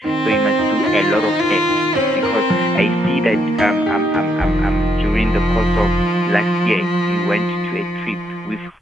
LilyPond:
<<
  \new Staff \with { instrumentName = "Cello" } { \time 4/4 \key ees \mixolydian \tempo 4 = 110 c'4. f'8 ees'8 f'4 des'8 | c'4 bes2~ bes8 r8 | f1~ | f1 | }
  \new Staff \with { instrumentName = "Upright piano" } { \clef bass \time 4/4 \key ees \mixolydian ees8 c'8 ees'8 ees8 ees8 ees8 ees8 c'8 | bes'8 f8 f8 f8 ees8 ees'8 g'8 ees8 | ees8 r2. r8 | r1 | }
  \new Staff \with { instrumentName = "Analog synth bass" } { \clef bass \time 4/4 \key ees \mixolydian f,,1 | bes,,2 ees,,2 | f,,2. r4 | r1 | }
>>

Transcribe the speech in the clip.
So you must do a lot of that because I see that um um um um, um during the course of last year you went to a trip with